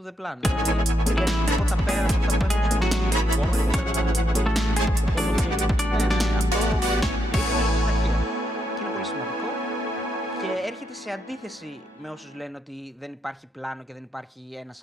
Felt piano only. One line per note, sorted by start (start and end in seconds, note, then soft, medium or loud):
0.43 1.03 E3 medium
0.43 1.04 B3 medium
0.43 1.04 C#4 medium
0.43 1.05 E4 medium
0.43 1.05 G#5 medium
1.05 1.20 A3 loud
1.05 1.20 B3 medium
1.05 1.21 C#4 medium
1.05 1.21 E4 medium
1.05 1.21 G#4 loud
1.88 2.06 A3 loud
1.88 2.07 B3 medium
1.88 2.07 C#4 medium
1.88 2.07 E4 medium
1.88 2.07 G#4 loud
2.07 2.68 A3 medium
2.07 2.68 B3 medium
2.07 2.69 C#4 medium
2.07 2.69 E4 medium
2.07 2.70 G#5 medium
2.70 2.84 A3 loud
2.70 2.85 B3 medium
2.70 2.85 C#4 medium
2.70 2.85 E4 medium
2.70 2.85 G#4 loud
3.52 3.71 A3 loud
3.52 3.71 B3 medium
3.52 3.71 C#4 medium
3.52 3.71 E4 medium
3.52 3.72 G#4 loud
3.72 4.32 F#3 medium
3.72 4.32 A3 medium
3.76 4.34 G#4 medium
4.34 4.49 F#3 loud
4.34 4.49 A3 medium
4.34 4.49 C#4 loud
4.34 4.50 E4 medium
4.34 4.50 G#4 loud
5.16 5.35 F#3 loud
5.16 5.35 A3 medium
5.16 5.36 C#4 medium
5.16 5.36 E4 medium
5.16 5.36 G#4 loud
5.36 5.96 G3 medium
5.36 5.97 A3 medium
5.36 5.97 B3 medium
5.36 5.98 D4 medium
5.36 5.98 F#5 medium
5.99 6.13 G3 loud
5.99 6.13 A3 medium
5.99 6.14 B3 medium
5.99 6.14 D4 medium
5.99 6.14 F#4 loud
6.71 7.00 G3 loud
6.71 6.98 A3 medium
6.71 6.99 B3 medium
6.71 7.00 D4 medium
6.71 7.01 F#4 loud
6.99 7.13 A3 medium
6.99 7.13 B3 medium
6.99 7.14 C#4 medium
7.04 7.15 E4 medium
7.04 7.16 G#5 loud
7.31 10.49 A3 medium
7.31 10.51 B3 medium
7.31 10.52 C#4 medium
7.35 10.54 E4 medium
7.35 10.55 G#5 medium